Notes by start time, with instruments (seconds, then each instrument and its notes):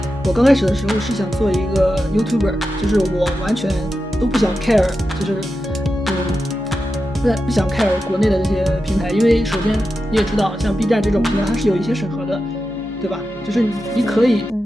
Already playing: 808-style bass C#2, harp G#3 C#4 C#5, synth keys C#4 F4
0.03 harp C#3, synth keys C#5, closed hi-hat
0.25 808-style bass C#2, synth keys C#4, harp C#4, kick, open hi-hat
0.46 synth keys F4, harp C#5, closed hi-hat
0.68 808-style bass C#2, harp C#5, synth keys C#5, kick, closed hi-hat
0.79 closed hi-hat
0.89 harp C#3, synth keys C#4, clap, closed hi-hat
1.11 harp C#4, synth keys F4, closed hi-hat
1.32 808-style bass C#2, harp G#3, synth keys C#5, kick, closed hi-hat
1.54 808-style bass C#2, harp C#4, synth keys C#4, kick, closed hi-hat
1.76 808-style bass D#1, harp D#3, synth keys D#3, kick, closed hi-hat
1.97 808-style bass D#1, harp C#4, synth keys C#4, kick, open hi-hat
2.19 harp D#4, synth keys F#4, closed hi-hat
2.30 closed hi-hat
2.40 808-style bass D#1, synth keys D#3, harp D#4, kick
2.62 harp D#3, synth keys C#4, clap, closed hi-hat
2.83 808-style bass D#1, harp C#4, synth keys F#4, kick, closed hi-hat
2.89 closed hi-hat
2.95 closed hi-hat
3.00 closed hi-hat
3.05 synth keys D#3, harp A#3, closed hi-hat
3.27 808-style bass D#1, synth keys C#4, harp C#4, kick, clap, closed hi-hat
3.48 harp D#3, synth keys F#4, closed hi-hat
3.70 808-style bass D#1, synth keys D#3, harp C#4, kick, open hi-hat
3.91 synth keys C#4, harp D#4, closed hi-hat
4.13 808-style bass D#1, harp D#4, synth keys F#4, kick, closed hi-hat
4.35 harp D#3, synth keys D#3, clap, closed hi-hat
4.56 harp C#4, synth keys C#4, closed hi-hat
4.63 closed hi-hat
4.71 closed hi-hat
4.78 808-style bass D#1, harp A#3, synth keys F#4, kick, closed hi-hat
4.83 closed hi-hat
4.85 closed hi-hat
4.89 closed hi-hat
4.92 closed hi-hat
4.94 closed hi-hat
4.99 808-style bass C#2, synth keys D#3, harp C#4, kick, closed hi-hat
5.10 clap
5.21 harp C#3, synth keys C#4, closed hi-hat
5.42 harp C#4, synth keys F4, open hi-hat
5.64 synth keys C#5, harp C#5, closed hi-hat
5.70 808-style bass C#2
5.75 closed hi-hat
5.86 808-style bass C#2, synth keys C#4, harp C#5, kick
6.07 harp C#3, synth keys F4, clap, closed hi-hat
6.29 808-style bass C#3, harp C#4, synth keys C#5, kick, closed hi-hat
6.34 closed hi-hat
6.40 closed hi-hat
6.45 closed hi-hat
6.50 harp G#3, synth keys C#4, closed hi-hat
6.72 808-style bass C#2, harp C#4, synth keys F4, kick, clap, closed hi-hat
6.94 harp C#3, synth keys C#5, closed hi-hat
7.15 808-style bass C#2, synth keys C#4, harp C#4, kick, open hi-hat
7.37 synth keys F4, harp C#5, closed hi-hat
7.58 808-style bass C#2, harp C#5, synth keys C#5, kick, closed hi-hat
7.69 closed hi-hat
7.80 harp C#3, synth keys C#4, clap, closed hi-hat
8.02 harp C#4, synth keys F4, closed hi-hat
8.23 808-style bass C#2, harp G#3, synth keys C#5, kick, closed hi-hat
8.44 808-style bass C#2, harp C#4, synth keys C#4, kick, closed hi-hat
8.66 808-style bass D#1, harp D#3, synth keys D#3, kick, closed hi-hat
8.88 808-style bass D#1, harp C#4, synth keys C#4, kick, open hi-hat
9.09 harp D#4, synth keys F#4, closed hi-hat
9.20 closed hi-hat
9.31 808-style bass D#1, synth keys D#3, harp D#4, kick
9.53 harp D#3, synth keys C#4, clap, closed hi-hat
9.74 808-style bass D#1, harp C#4, synth keys F#4, kick, closed hi-hat
9.80 closed hi-hat
9.85 closed hi-hat
9.91 closed hi-hat
9.96 synth keys D#3, harp A#3, closed hi-hat
10.17 808-style bass D#1, synth keys C#4, harp C#4, kick, clap, closed hi-hat
10.39 harp D#3, synth keys F#4, closed hi-hat
10.60 808-style bass D#1, synth keys D#3, harp C#4, kick, open hi-hat
10.82 synth keys C#4, harp D#4, closed hi-hat
11.04 808-style bass D#1, harp D#4, synth keys F#4, kick, closed hi-hat
11.25 harp D#3, synth keys D#3, clap, closed hi-hat
11.47 harp C#4, synth keys C#4, closed hi-hat
11.54 closed hi-hat
11.61 closed hi-hat
11.68 harp A#3, synth keys F#4
11.90 synth keys D#3, harp C#4
12.12 string section C#3 F3 G#3 F4, synth keys C#4
12.33 synth keys F4
12.55 synth keys C#5
12.77 synth keys C#4
12.98 synth keys F4
13.20 synth keys C#5
13.41 synth keys C#4
13.63 synth keys F4
13.85 synth keys C#5
14.06 synth keys C#4
14.28 synth keys F4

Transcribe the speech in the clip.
我刚开始的时候是想做一个 YouTuber，就是我完全都不想 care，就是 嗯，不不想 care 国内的这些平台，因为首先你也知道，像 B 站这种平台，它是有一些审核的。对吧？就是你可以，